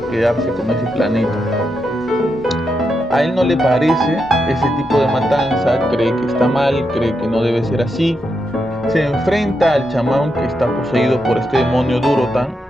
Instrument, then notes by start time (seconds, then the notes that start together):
grand piano
0.02 F#4 B4
0.08 F#1 F#2
0.26 A4 D5
0.37 F#1 F#2 D#5
0.49 B4
0.59 C#5
0.68 D#3 A3 B3 B4 D#5
0.86 F#5
0.92 C#5
0.98 F#1 F#2 B4 D#5
1.16 C#5
1.23 G#4 B4
1.28 G#2
1.46 C#5
1.52 D#5
1.59 E3 G#3 B3 G#4 B4
1.76 C#5
1.83 F#4 B4
1.90 B2
2.08 F#4 A4
2.19 D#3 A3 B3 F#4 A4
2.44 G#4 B4
2.49 E2
2.67 B4 D#5
2.79 E3 G#3 B3 E5
2.90 C#5
3.00 D#5
3.10 B2 B4 E5
3.40 C2 C3
3.59 D#5 F#5
3.71 B2 B4 E5
3.88 G#5 B5
4.00 E3 G#3 D4 E5 G#5
4.18 F#5 A5
4.31 E2 E5 G#5
4.61 E3 B3 D4 G#5 B5
4.90 A2 E5 A5
5.08 E5 G#5
5.21 E3 A3 C#4 F#5 A5
5.39 E5 G#5
5.51 F#2 C#5 F#5
5.68 E5
5.75 C#5
5.80 E3 A#3 C#4 B4 D5
5.98 C#5
6.05 F#4 B4
6.10 B2
6.28 C#5
6.35 D#5
6.40 D#3 A3 B3 F#4 B4
6.59 C#5
6.65 B4
6.71 E2 A4 C#5
6.90 D5
6.96 B4
7.02 E3 G#3 B3 B4 D5
7.20 G#4 B4
7.32 A2 E4 A4
7.62 G#1 G#2
7.93 F#1 F#2
8.23 G#1 G#2
8.53 A2 E4 A4 C#5
8.83 E3 A3 C#4 A4 C#5 E5
9.13 E2 F#5
9.43 E3 G#3 D4
9.62 D5 E5 G#5
9.74 B2
10.05 E3 G#3 D4 G#4 B4 E5
10.35 E2 G#4 B4 E5
10.65 E3 G#3 D4 G#4 B4 D5
10.94 A2 A4 C#5 E5
11.25 E3 A3 C#4 F#5
11.55 E2 D5 E5 G#5
11.85 F#3 B3 D4
12.03 C#5 E5 A5
12.15 A2